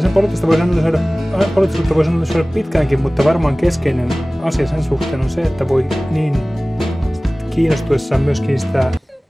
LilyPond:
<<
  \new Staff \with { instrumentName = "Steel-string acoustic guitar" } { \time 4/4 \key e \major \tempo 4 = 134 <a, e a cis' e'>8 <a cis' e'>8 <e a cis' e'>8 <a cis' e'>8 <a, e a cis' e'>8 <a cis' e'>8 <e a cis' e'>8 <a cis' e'>8 | <e, b, e gis b e'>8 <e gis b e'>8 <e gis b e'>8 <e gis b e'>8 <e, b, e gis b e'>8 <e gis b e'>8 <e gis b e'>8 <e gis b e'>8 | <e, b, e gis b e'>8 <e gis b e'>8 <e gis b e'>8 <e gis b e'>8 <e, b, e gis b e'>8 <e gis b e'>8 <e gis b e'>8 <e gis b e'>8 | <fis a d' fis'>8 <a d' fis'>8 <fis a d' fis'>8 <a d' fis'>8 <fis a d' fis'>8 <a d' fis'>8 <fis a d' fis'>8 <a d' fis'>8 |
<a, e a b e'>8 <a b e'>8 <e a b e'>8 <a b e'>8 <a, e a b e'>8 <a b e'>8 <e a b e'>8 <a b e'>8 | }
  \new Staff \with { instrumentName = "Picked electric bass" } { \clef bass \time 4/4 \key e \major a,,4 a,,4 e,8 gis,,8 fis,,8 e,,8 | e,,2 b,,4 e,,4 | e,,2 b,,4 e,,4 | fis,,2 a,,4 e,4 |
a,,2 e,8 gis,8 fis,8 e,8 | }
  \new DrumStaff \with { instrumentName = "Drums" } \drummode { \time 4/4 <bd cymr>8 cymr8 <cymr sn>8 <bd cymr>8 cymr8 cymr8 <cymr sn>8 sn16 sn16 | <cymc bd>8 hh8 <hh sn>8 hh8 <hh bd>8 hh8 <hh sn>8 <hh bd>8 | <hh bd>8 hh8 <hh sn>8 hh8 <hh bd>8 hh8 <hh sn>8 <hh bd>8 | <hh bd>8 hh8 <hh sn>8 hh8 <hh bd>8 hh8 <hh sn>8 <hh bd>8 |
<hh bd>8 hh8 <hh sn>8 hh8 <hh bd>8 hh8 sn8 toml16 tomfh16 | }
>>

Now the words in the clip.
sen poliittista voisi analysoida poliittisuutta voisi analysoida pitkäänkin, mutta varmaan keskeinen asia sen suhteen on se, että voi niin kiinnostuessaan myöskin sitä